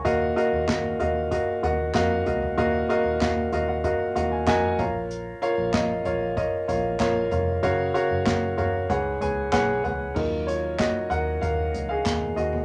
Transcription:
<<
  \new Staff \with { instrumentName = "Grand piano" } { \time 4/4 \key ees \minor \tempo 4 = 95 << { des'''16 r2. r8. | r4. f''16 ges''16 f''8 ges''16 aes''16 bes''8 bes''8 | r1 | r1 |
bes'8 <f' des''>8 <ges' ees''>8 <bes' ges''>8 <bes' f''>8. <aes' f''>8. <ges' ees''>8 | } \\ { <ges' bes' ees'' f''>8 <ges' bes' ees'' f''>8 <ges' bes' ees'' f''>8 <ges' bes' ees'' f''>8 <ges' bes' ees'' f''>8 <ges' bes' ees'' ges''>8 <ges' bes' ees'' f''>8 <ges' bes' ees'' f''>8 | <ges' bes' ees'' f''>8 <ges' bes' ees'' f''>8 <ges' bes' ees'' f''>8 <ges' bes' ees''>8 <ges' bes' ees''>8 <ges' bes' ees'' f''>8 <ges' bes' ees'' aes''>8 <f' bes' des'' f''>8~ | <f' bes' des'' f''>8 <f' bes' des'' f''>8 <f' bes' des'' ees''>8 <f' bes' des'' f''>8 <f' bes' des'' ees''>8 <f' bes' des'' f''>8 <f' bes' des'' f''>8 <f' bes' des'' f''>8 | <ges' bes' des'' f''>8 <ges' bes' des'' f''>8 <ges' bes' des'' f''>8 <ges' bes' des'' f''>8 <aes' ces'' des'' ges''>8 <aes' ces'' des'' aes''>8 <aes' ces'' des'' ges''>8 <aes' ces'' des'' ges''>8 |
r1 | } >> }
  \new Staff \with { instrumentName = "Grand piano" } { \clef bass \time 4/4 \key ees \minor bes,4. r2 r8 | bes,4. r2 r8 | r1 | des4. r8 aes,4. r8 |
<ges ees' f'>8 r2. r8 | }
  \new Staff \with { instrumentName = "Picked electric bass" } { \clef bass \time 4/4 \key ees \minor ees,8 r16 ees,16 ees,8 ees,8. r16 ees,8 f,8 des,8 | ees,8 r16 ees,16 ees,8 ees,8. r16 ees,8 f,8 bes,,8~ | bes,,8 r16 bes,,16 bes,,8 bes,,8. r16 bes,,8 bes,,8 f,,8 | ges,,8 r16 ges,,16 ges,,8 ges,,8 des,8 des,8 ces,8 des,8 |
ees,4~ ees,16 r16 ees,8 ees,8 des,8 ees,8 ees,8 | }
  \new DrumStaff \with { instrumentName = "Drums" } \drummode { \time 4/4 <hh bd>8 hh8 <hc hh bd sn>8 <hh tomfh>8 <hh bd>8 <hh tomfh>8 <hc hh bd sn>8 <hh tomfh>16 tomfh16 | <hh bd>8 hh8 <hc hh bd sn>8 <hh tomfh>8 <hh bd>8 <hh tomfh>8 <hc hh bd sn>8 <hh bd tomfh>8 | hh8 hh8 <hc hh bd sn>8 <hh tomfh>8 <hh bd>8 <hh tomfh>8 <hc hh bd sn>8 <hh tomfh>8 | <hh bd>8 hh8 <hc hh bd sn>8 <hh tomfh>8 <hh bd>8 <hh tomfh>8 <hc hh bd sn>8 <hh tomfh>8 |
<cymc bd>8 hh8 <hc hh bd sn>8 hh8 <hh bd>8 <hh tomfh>8 <hc hh bd sn>16 tomfh16 hh16 tomfh16 | }
>>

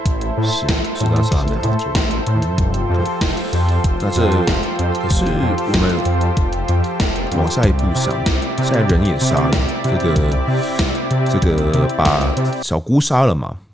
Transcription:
<<
  \new Staff \with { instrumentName = "Analog synth pad" } { \time 4/4 \key f \lydian \tempo 4 = 95 << { <a' c''>1~ | <a' c''>1~ | <a' c''>1 | d''1~ |
d''1 | } \\ { e'1 | <f f' g'>1~ | <f f' g'>1 | <c c' e'>1~ |
<c c' e'>1 | } >> }
  \new Staff \with { instrumentName = "Detuned saw bass" } { \clef bass \time 4/4 \key f \lydian a,,8 a,8 a,,8 a,8 a,,8 a,8 a,,8 a,8 | f,,8 f,8 f,,8 f,8 f,,8 f,8 f,,8 f,8 | f,,8 f,8 f,,8 f,8 f,,8 f,8 f,,8 f,8 | c,8 c8 c,8 c8 c,8 c8 c,8 c8 |
c,8 c8 c,8 c8 c,8 c8 c,8 c8 | }
  \new DrumStaff \with { instrumentName = "Drums" } \drummode { \time 4/4 <hh bd>16 hh8 hh16 <hh bd sn>16 hh16 hh16 hh16 <hh bd>16 hh16 hh16 hh16 <hh bd sn>16 hh16 hh16 hh16 | <hh bd>16 hh8 hh16 <hh bd sn>16 hh16 hh16 hh16 <hh bd>16 hh16 hh16 hh16 <hh bd sn>16 hh16 hh16 hh16 | <hh bd>16 hh8 hh16 <hh bd sn>16 hh16 hh16 hh16 <hh bd>16 hh16 hh16 hh16 <hh bd sn>16 hh16 hh16 hh16 | <hh bd>16 hh8 hh16 <hh bd sn>16 hh16 hh16 hh16 <hh bd>16 hh16 hh16 hh16 <hh bd sn>16 hh16 hh16 hh16 |
<hh bd>16 hh8 hh16 <hh bd sn>16 hh16 hh16 hh16 <hh bd>16 hh16 hh16 hh16 <hh bd sn>16 hh16 hh16 hh16 | }
>>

